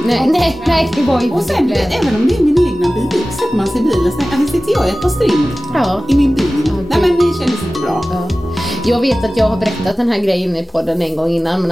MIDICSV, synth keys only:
0, 0, Header, 1, 2, 480
1, 0, Start_track
1, 0, Key_signature, 5, "major"
1, 0, Tempo, 545455
1, 341, Time_signature, 4, 2, 24, 8
1, 8727, End_track
2, 0, Start_track
2, 0, Title_t, "Synth keys"
2, 0, Program_c, 0, 88
2, 0, Note_on_c, 0, 64, 71
2, 0, Note_on_c, 0, 66, 62
2, 0, Note_on_c, 0, 68, 76
2, 190, Note_off_c, 0, 64, 0
2, 190, Note_off_c, 0, 66, 0
2, 190, Note_off_c, 0, 68, 0
2, 341, Note_on_c, 0, 64, 69
2, 341, Note_on_c, 0, 70, 79
2, 342, Note_on_c, 0, 66, 64
2, 551, Note_off_c, 0, 64, 0
2, 551, Note_off_c, 0, 66, 0
2, 551, Note_off_c, 0, 70, 0
2, 700, Note_on_c, 0, 64, 71
2, 701, Note_on_c, 0, 66, 62
2, 701, Note_on_c, 0, 68, 76
2, 840, Note_off_c, 0, 64, 0
2, 841, Note_off_c, 0, 66, 0
2, 841, Note_off_c, 0, 68, 0
2, 941, Note_on_c, 0, 64, 83
2, 941, Note_on_c, 0, 66, 76
2, 941, Note_on_c, 0, 68, 96
2, 1221, Note_off_c, 0, 64, 0
2, 1221, Note_off_c, 0, 66, 0
2, 1221, Note_off_c, 0, 68, 0
2, 1420, Note_on_c, 0, 64, 81
2, 1420, Note_on_c, 0, 66, 73
2, 1420, Note_on_c, 0, 68, 93
2, 1560, Note_off_c, 0, 64, 0
2, 1560, Note_off_c, 0, 66, 0
2, 1561, Note_off_c, 0, 68, 0
2, 1660, Note_on_c, 0, 64, 86
2, 1660, Note_on_c, 0, 66, 75
2, 1660, Note_on_c, 0, 68, 93
2, 1800, Note_off_c, 0, 64, 0
2, 1800, Note_off_c, 0, 66, 0
2, 1800, Note_off_c, 0, 68, 0
2, 1899, Note_on_c, 0, 66, 76
2, 1900, Note_on_c, 0, 64, 82
2, 1900, Note_on_c, 0, 68, 90
2, 2110, Note_off_c, 0, 64, 0
2, 2110, Note_off_c, 0, 66, 0
2, 2110, Note_off_c, 0, 68, 0
2, 2260, Note_on_c, 0, 61, 71
2, 2260, Note_on_c, 0, 63, 66
2, 2260, Note_on_c, 0, 71, 79
2, 2470, Note_off_c, 0, 61, 0
2, 2470, Note_off_c, 0, 63, 0
2, 2470, Note_off_c, 0, 71, 0
2, 2621, Note_on_c, 0, 61, 72
2, 2621, Note_on_c, 0, 63, 65
2, 2622, Note_on_c, 0, 73, 75
2, 2761, Note_off_c, 0, 61, 0
2, 2761, Note_off_c, 0, 63, 0
2, 2761, Note_off_c, 0, 73, 0
2, 2861, Note_on_c, 0, 63, 66
2, 2862, Note_on_c, 0, 61, 72
2, 2862, Note_on_c, 0, 71, 79
2, 3141, Note_off_c, 0, 61, 0
2, 3141, Note_off_c, 0, 63, 0
2, 3141, Note_off_c, 0, 71, 0
2, 3340, Note_on_c, 0, 61, 67
2, 3340, Note_on_c, 0, 63, 64
2, 3340, Note_on_c, 0, 71, 74
2, 3480, Note_off_c, 0, 61, 0
2, 3480, Note_off_c, 0, 63, 0
2, 3480, Note_off_c, 0, 71, 0
2, 3579, Note_on_c, 0, 61, 69
2, 3580, Note_on_c, 0, 63, 64
2, 3580, Note_on_c, 0, 71, 77
2, 3720, Note_off_c, 0, 61, 0
2, 3720, Note_off_c, 0, 63, 0
2, 3720, Note_off_c, 0, 71, 0
2, 3819, Note_on_c, 0, 61, 69
2, 3819, Note_on_c, 0, 63, 64
2, 3819, Note_on_c, 0, 73, 76
2, 4030, Note_off_c, 0, 61, 0
2, 4030, Note_off_c, 0, 63, 0
2, 4030, Note_off_c, 0, 73, 0
2, 4179, Note_on_c, 0, 61, 74
2, 4179, Note_on_c, 0, 63, 66
2, 4179, Note_on_c, 0, 71, 81
2, 4390, Note_off_c, 0, 61, 0
2, 4390, Note_off_c, 0, 63, 0
2, 4390, Note_off_c, 0, 71, 0
2, 4540, Note_on_c, 0, 61, 68
2, 4540, Note_on_c, 0, 63, 62
2, 4540, Note_on_c, 0, 71, 79
2, 4680, Note_off_c, 0, 61, 0
2, 4680, Note_off_c, 0, 63, 0
2, 4680, Note_off_c, 0, 71, 0
2, 4780, Note_on_c, 0, 61, 70
2, 4780, Note_on_c, 0, 63, 65
2, 4780, Note_on_c, 0, 71, 82
2, 5061, Note_off_c, 0, 61, 0
2, 5061, Note_off_c, 0, 63, 0
2, 5061, Note_off_c, 0, 71, 0
2, 5261, Note_on_c, 0, 61, 83
2, 5261, Note_on_c, 0, 63, 78
2, 5261, Note_on_c, 0, 71, 90
2, 5401, Note_off_c, 0, 61, 0
2, 5401, Note_off_c, 0, 63, 0
2, 5401, Note_off_c, 0, 71, 0
2, 5500, Note_on_c, 0, 61, 85
2, 5500, Note_on_c, 0, 63, 79
2, 5500, Note_on_c, 0, 71, 96
2, 5640, Note_off_c, 0, 61, 0
2, 5640, Note_off_c, 0, 63, 0
2, 5641, Note_off_c, 0, 71, 0
2, 5739, Note_on_c, 0, 61, 82
2, 5739, Note_on_c, 0, 63, 76
2, 5739, Note_on_c, 0, 68, 93
2, 5950, Note_off_c, 0, 61, 0
2, 5950, Note_off_c, 0, 63, 0
2, 5950, Note_off_c, 0, 68, 0
2, 6099, Note_on_c, 0, 66, 66
2, 6099, Note_on_c, 0, 68, 81
2, 6100, Note_on_c, 0, 64, 73
2, 6310, Note_off_c, 0, 64, 0
2, 6310, Note_off_c, 0, 66, 0
2, 6310, Note_off_c, 0, 68, 0
2, 6459, Note_on_c, 0, 64, 74
2, 6459, Note_on_c, 0, 66, 65
2, 6460, Note_on_c, 0, 68, 80
2, 6600, Note_off_c, 0, 64, 0
2, 6600, Note_off_c, 0, 66, 0
2, 6600, Note_off_c, 0, 68, 0
2, 6700, Note_on_c, 0, 64, 73
2, 6700, Note_on_c, 0, 68, 82
2, 6701, Note_on_c, 0, 66, 67
2, 6980, Note_off_c, 0, 68, 0
2, 6981, Note_off_c, 0, 64, 0
2, 6981, Note_off_c, 0, 66, 0
2, 7179, Note_on_c, 0, 64, 69
2, 7179, Note_on_c, 0, 66, 65
2, 7179, Note_on_c, 0, 68, 81
2, 7320, Note_off_c, 0, 64, 0
2, 7320, Note_off_c, 0, 66, 0
2, 7320, Note_off_c, 0, 68, 0
2, 7419, Note_on_c, 0, 64, 71
2, 7419, Note_on_c, 0, 66, 63
2, 7419, Note_on_c, 0, 68, 78
2, 7560, Note_off_c, 0, 64, 0
2, 7560, Note_off_c, 0, 66, 0
2, 7560, Note_off_c, 0, 68, 0
2, 7658, Note_on_c, 0, 64, 70
2, 7658, Note_on_c, 0, 71, 80
2, 7659, Note_on_c, 0, 66, 65
2, 7869, Note_off_c, 0, 64, 0
2, 7870, Note_off_c, 0, 66, 0
2, 7870, Note_off_c, 0, 71, 0
2, 8020, Note_on_c, 0, 61, 72
2, 8020, Note_on_c, 0, 66, 67
2, 8021, Note_on_c, 0, 70, 79
2, 8230, Note_off_c, 0, 61, 0
2, 8231, Note_off_c, 0, 66, 0
2, 8231, Note_off_c, 0, 70, 0
2, 8379, Note_on_c, 0, 61, 70
2, 8379, Note_on_c, 0, 66, 68
2, 8379, Note_on_c, 0, 70, 77
2, 8520, Note_off_c, 0, 61, 0
2, 8520, Note_off_c, 0, 66, 0
2, 8520, Note_off_c, 0, 70, 0
2, 8620, Note_on_c, 0, 61, 85
2, 8620, Note_on_c, 0, 66, 80
2, 8620, Note_on_c, 0, 70, 96
2, 8727, Note_off_c, 0, 61, 0
2, 8727, Note_off_c, 0, 66, 0
2, 8727, Note_off_c, 0, 70, 0
2, 8727, End_track
0, 0, End_of_file